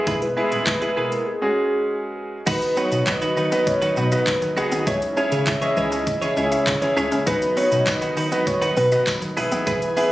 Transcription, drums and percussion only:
0.07 kick loud
0.07 closed hi-hat medium
0.22 closed hi-hat soft
0.52 closed hi-hat soft
0.67 kick loud
0.67 clap loud
0.67 closed hi-hat medium
0.82 closed hi-hat soft
1.12 closed hi-hat soft
2.47 kick loud
2.47 closed hi-hat medium
2.47 crash medium
2.47 shaker medium
2.62 closed hi-hat medium
2.62 shaker medium
2.77 shaker medium
2.92 closed hi-hat soft
2.92 shaker medium
3.07 kick loud
3.07 clap loud
3.07 closed hi-hat medium
3.07 shaker medium
3.22 closed hi-hat soft
3.22 shaker soft
3.37 shaker medium
3.52 closed hi-hat soft
3.52 shaker medium
3.67 kick loud
3.67 closed hi-hat medium
3.67 shaker medium
3.82 closed hi-hat medium
3.82 shaker soft
3.97 shaker medium
4.12 closed hi-hat soft
4.12 shaker medium
4.27 kick loud
4.27 clap loud
4.27 closed hi-hat medium
4.27 shaker medium
4.42 closed hi-hat medium
4.42 shaker medium
4.57 shaker medium
4.72 closed hi-hat soft
4.72 shaker medium
4.87 kick loud
4.87 closed hi-hat medium
4.87 shaker medium
5.02 closed hi-hat medium
5.02 shaker medium
5.17 shaker medium
5.32 closed hi-hat soft
5.32 shaker medium
5.47 kick loud
5.47 clap loud
5.47 closed hi-hat medium
5.47 shaker medium
5.62 closed hi-hat medium
5.62 shaker soft
5.77 shaker medium
5.92 closed hi-hat soft
5.92 shaker medium
6.07 kick loud
6.07 closed hi-hat medium
6.07 shaker medium
6.22 closed hi-hat soft
6.22 shaker medium
6.37 shaker medium
6.52 closed hi-hat soft
6.52 shaker medium
6.67 kick loud
6.67 clap loud
6.67 closed hi-hat medium
6.67 shaker medium
6.82 closed hi-hat medium
6.82 shaker medium
6.97 shaker medium
7.12 closed hi-hat soft
7.12 shaker medium
7.27 kick loud
7.27 closed hi-hat medium
7.27 shaker medium
7.42 closed hi-hat medium
7.42 shaker medium
7.57 open hi-hat medium
7.57 shaker medium
7.72 closed hi-hat soft
7.72 shaker medium
7.87 kick loud
7.87 clap loud
7.87 closed hi-hat medium
7.87 tambourine medium
7.87 shaker medium
8.02 closed hi-hat medium
8.02 shaker medium
8.17 open hi-hat medium
8.17 shaker medium
8.32 closed hi-hat soft
8.32 shaker medium
8.47 kick loud
8.47 closed hi-hat medium
8.47 shaker medium
8.62 closed hi-hat medium
8.62 shaker medium
8.77 open hi-hat medium
8.77 shaker medium
8.92 closed hi-hat soft
8.92 shaker medium
9.07 kick loud
9.07 clap loud
9.07 closed hi-hat medium
9.07 tambourine medium
9.07 shaker medium
9.22 closed hi-hat medium
9.22 shaker medium
9.37 open hi-hat medium
9.37 shaker medium
9.52 closed hi-hat soft
9.52 shaker medium
9.67 kick loud
9.67 closed hi-hat medium
9.67 shaker medium
9.82 closed hi-hat medium
9.82 shaker medium
9.97 open hi-hat medium
9.97 shaker medium

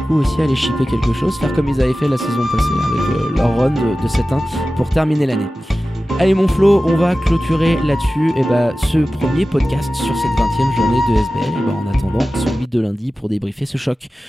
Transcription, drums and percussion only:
0.25 kick loud
0.25 closed hi-hat loud
0.48 closed hi-hat medium
0.65 closed hi-hat medium
1.03 kick loud
1.03 cross-stick loud
1.03 closed hi-hat loud
1.28 closed hi-hat medium
1.42 closed hi-hat medium
1.80 kick loud
1.80 closed hi-hat medium
2.04 closed hi-hat medium
2.18 closed hi-hat medium
2.58 kick loud
2.58 cross-stick loud
2.58 closed hi-hat medium
2.82 closed hi-hat medium
2.97 open hi-hat medium
3.21 closed hi-hat soft
3.36 kick loud
3.36 closed hi-hat medium
3.59 closed hi-hat medium
3.76 closed hi-hat medium
3.99 closed hi-hat soft
4.14 kick loud
4.14 cross-stick loud
4.14 closed hi-hat loud
4.39 closed hi-hat medium
4.54 closed hi-hat medium
4.91 kick loud
4.91 closed hi-hat medium
5.15 closed hi-hat medium
5.30 closed hi-hat medium
5.55 closed hi-hat soft
5.70 kick loud
5.70 cross-stick loud
5.70 closed hi-hat medium
5.95 closed hi-hat medium
6.09 open hi-hat medium
6.48 kick loud
6.48 closed hi-hat loud
6.71 closed hi-hat medium
6.88 closed hi-hat medium
7.11 closed hi-hat soft
7.26 kick loud
7.26 cross-stick loud
7.26 closed hi-hat loud
7.51 closed hi-hat medium
7.65 closed hi-hat medium
8.04 kick loud
8.04 closed hi-hat medium
8.29 closed hi-hat medium
8.43 closed hi-hat medium
8.83 kick loud
8.83 cross-stick loud
8.83 closed hi-hat medium
9.07 closed hi-hat medium
9.21 open hi-hat medium
9.60 kick loud
9.60 closed hi-hat loud
9.83 closed hi-hat medium
9.99 closed hi-hat medium
10.22 closed hi-hat soft
10.37 kick loud
10.37 cross-stick loud
10.37 closed hi-hat loud
10.62 closed hi-hat medium
10.76 closed hi-hat medium
11.16 kick loud
11.16 snare medium
11.41 snare medium
11.94 kick loud
11.94 mid tom medium
12.20 snare loud
12.46 snare loud

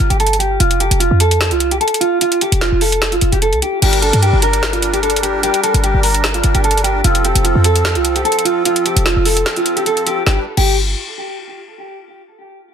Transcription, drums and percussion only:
0.10 closed hi-hat soft
0.20 closed hi-hat soft
0.27 closed hi-hat medium
0.33 closed hi-hat medium
0.40 closed hi-hat medium
0.60 closed hi-hat medium
0.71 closed hi-hat medium
0.80 closed hi-hat medium
0.91 closed hi-hat loud
1.00 closed hi-hat medium
1.20 closed hi-hat medium
1.31 closed hi-hat medium
1.41 snare loud
1.41 closed hi-hat medium
1.51 closed hi-hat medium
1.60 closed hi-hat medium
1.71 closed hi-hat medium
1.81 closed hi-hat soft
1.88 closed hi-hat medium
1.94 closed hi-hat medium
2.01 closed hi-hat medium
2.21 closed hi-hat medium
2.32 closed hi-hat medium
2.41 closed hi-hat medium
2.52 closed hi-hat loud
2.61 snare loud
2.61 closed hi-hat medium
2.81 open hi-hat medium
2.92 closed hi-hat medium
3.02 snare loud
3.02 closed hi-hat medium
3.12 closed hi-hat medium
3.21 closed hi-hat medium
3.32 closed hi-hat soft
3.42 closed hi-hat medium
3.53 closed hi-hat soft
3.62 closed hi-hat medium
3.82 closed hi-hat medium
3.82 crash loud
3.93 closed hi-hat medium
4.02 closed hi-hat medium
4.13 closed hi-hat loud
4.23 closed hi-hat medium
4.42 closed hi-hat medium
4.53 closed hi-hat medium
4.63 snare loud
4.63 closed hi-hat medium
4.73 closed hi-hat medium
4.82 closed hi-hat medium
4.94 closed hi-hat medium
5.03 closed hi-hat soft
5.10 closed hi-hat medium
5.16 closed hi-hat medium
5.23 closed hi-hat medium
5.43 closed hi-hat medium
5.54 closed hi-hat medium
5.64 closed hi-hat medium
5.74 closed hi-hat loud
5.84 closed hi-hat medium
6.03 open hi-hat medium
6.14 closed hi-hat medium
6.24 snare loud
6.24 closed hi-hat medium
6.34 closed hi-hat medium
6.44 closed hi-hat medium
6.55 closed hi-hat medium
6.64 closed hi-hat soft
6.71 closed hi-hat medium
6.78 closed hi-hat medium
6.84 closed hi-hat medium
7.04 closed hi-hat medium
7.15 closed hi-hat medium
7.25 closed hi-hat medium
7.35 closed hi-hat loud
7.45 closed hi-hat medium
7.64 closed hi-hat medium
7.76 closed hi-hat medium
7.85 snare loud
7.85 closed hi-hat medium
7.95 closed hi-hat medium
8.05 closed hi-hat medium
8.16 closed hi-hat soft
8.25 closed hi-hat soft
8.32 closed hi-hat medium
8.39 closed hi-hat medium
8.45 closed hi-hat medium
8.65 closed hi-hat medium
8.76 closed hi-hat medium
8.86 closed hi-hat medium
8.97 closed hi-hat loud
9.06 snare loud
9.06 closed hi-hat medium
9.25 open hi-hat medium
9.37 closed hi-hat medium
9.46 snare loud
9.46 closed hi-hat medium
9.56 closed hi-hat medium
9.66 closed hi-hat medium
9.77 closed hi-hat medium
9.86 closed hi-hat medium
9.97 closed hi-hat soft
10.07 closed hi-hat medium
10.27 snare medium
10.57 crash medium

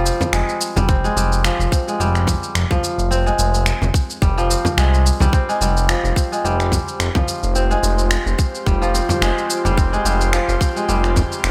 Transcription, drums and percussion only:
0.06 shaker medium
0.21 frame drum medium
0.21 shaker soft
0.33 finger snap loud
0.33 shaker soft
0.49 shaker soft
0.61 shaker medium
0.77 frame drum medium
0.77 shaker soft
0.89 kick loud
0.89 shaker soft
1.05 shaker soft
1.17 shaker medium
1.33 shaker soft
1.44 finger snap medium
1.44 shaker soft
1.61 shaker soft
1.72 kick loud
1.72 shaker medium
1.88 shaker soft
2.01 shaker soft
2.15 finger snap soft
2.15 shaker soft
2.27 kick medium
2.27 frame drum medium
2.27 shaker medium
2.43 shaker soft
2.55 finger snap loud
2.55 shaker soft
2.71 kick loud
2.71 frame drum medium
2.71 shaker soft
2.84 shaker medium
2.99 shaker soft
3.12 shaker soft
3.27 shaker soft
3.39 shaker medium
3.55 shaker soft
3.66 finger snap medium
3.66 shaker soft
3.82 frame drum medium
3.82 shaker soft
3.94 kick loud
3.94 shaker medium
4.10 shaker soft
4.22 kick loud
4.22 shaker soft
4.38 shaker soft
4.51 shaker medium
4.65 frame drum medium
4.65 shaker soft
4.78 finger snap loud
4.78 shaker soft
4.94 shaker soft
5.06 shaker medium
5.20 frame drum medium
5.20 shaker soft
5.33 kick loud
5.33 shaker soft
5.50 shaker soft
5.62 shaker medium
5.77 shaker soft
5.89 finger snap medium
5.89 shaker soft
6.05 shaker soft
6.16 kick loud
6.16 shaker medium
6.33 shaker soft
6.45 shaker soft
6.60 finger snap soft
6.60 shaker soft
6.72 kick medium
6.72 frame drum medium
6.72 shaker medium
6.88 shaker soft
7.00 finger snap medium
7.00 shaker soft
7.15 kick loud
7.15 frame drum medium
7.15 shaker soft
7.28 shaker medium
7.43 shaker soft
7.56 shaker soft
7.71 shaker soft
7.84 shaker medium
7.99 shaker soft
8.11 finger snap medium
8.11 shaker soft
8.27 shaker soft
8.39 kick loud
8.39 shaker medium
8.55 shaker soft
8.66 kick medium
8.66 shaker soft
8.83 shaker soft
8.95 shaker medium
9.09 frame drum medium
9.09 shaker soft
9.22 finger snap medium
9.22 shaker soft
9.38 shaker soft
9.50 shaker medium
9.65 frame drum medium
9.65 shaker soft
9.78 kick loud
9.78 shaker soft
9.94 shaker soft
10.06 shaker medium
10.21 shaker soft
10.33 finger snap loud
10.33 shaker soft
10.49 shaker soft
10.61 kick medium
10.61 shaker medium
10.77 shaker soft
10.89 shaker soft
11.04 finger snap soft
11.04 shaker soft
11.16 kick medium
11.16 frame drum medium
11.16 shaker medium
11.32 shaker soft
11.44 finger snap loud
11.44 shaker soft

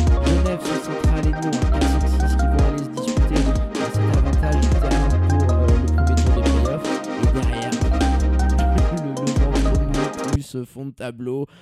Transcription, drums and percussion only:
0.07 kick loud
0.07 closed hi-hat medium
0.26 snare loud
0.26 closed hi-hat medium
0.46 closed hi-hat medium
0.65 snare medium
0.65 closed hi-hat medium
0.75 closed hi-hat medium
0.84 closed hi-hat medium
1.04 kick loud
1.04 closed hi-hat medium
1.23 kick medium
1.23 closed hi-hat medium
1.43 closed hi-hat medium
1.53 snare medium
1.62 kick loud
1.62 closed hi-hat medium
1.81 snare loud
1.81 closed hi-hat medium
2.01 closed hi-hat medium
2.20 closed hi-hat medium
2.30 closed hi-hat medium
2.39 closed hi-hat medium
2.59 kick loud
2.59 closed hi-hat medium
2.78 closed hi-hat medium
2.97 closed hi-hat medium
3.08 snare medium
3.17 kick loud
3.17 closed hi-hat medium
3.36 snare loud
3.36 closed hi-hat medium
3.55 kick medium
3.55 closed hi-hat medium
3.75 snare medium
3.75 closed hi-hat medium
3.85 closed hi-hat medium
3.94 closed hi-hat medium
4.14 kick loud
4.14 closed hi-hat medium
4.33 kick medium
4.33 closed hi-hat medium
4.52 closed hi-hat medium
4.62 snare medium
4.72 kick loud
4.72 closed hi-hat medium
4.91 snare loud
4.91 closed hi-hat medium
5.10 closed hi-hat medium
5.30 closed hi-hat medium
5.40 closed hi-hat medium
5.49 closed hi-hat medium
5.68 kick loud
5.68 closed hi-hat medium
5.88 closed hi-hat medium
6.07 closed hi-hat medium
6.17 snare medium
6.26 kick loud
6.26 closed hi-hat medium
6.46 snare loud
6.46 closed hi-hat medium
6.65 closed hi-hat medium
6.85 snare medium
6.85 closed hi-hat medium
6.95 closed hi-hat medium
7.04 closed hi-hat medium
7.23 kick loud
7.23 closed hi-hat medium
7.43 kick medium
7.43 closed hi-hat medium
7.62 closed hi-hat medium
7.72 snare medium
7.81 kick loud
7.81 closed hi-hat medium
8.01 snare loud
8.01 closed hi-hat medium
8.20 closed hi-hat medium
8.39 closed hi-hat medium
8.49 closed hi-hat medium
8.59 closed hi-hat medium
8.78 kick loud
8.78 closed hi-hat medium
8.97 closed hi-hat medium
9.17 closed hi-hat medium
9.27 snare medium
9.36 kick loud
9.36 closed hi-hat medium
9.55 snare loud
9.55 closed hi-hat medium
9.75 kick medium
9.75 closed hi-hat medium
9.94 snare medium
9.94 closed hi-hat medium
10.04 closed hi-hat medium
10.13 closed hi-hat medium
10.19 closed hi-hat medium
10.24 closed hi-hat medium
10.28 closed hi-hat medium

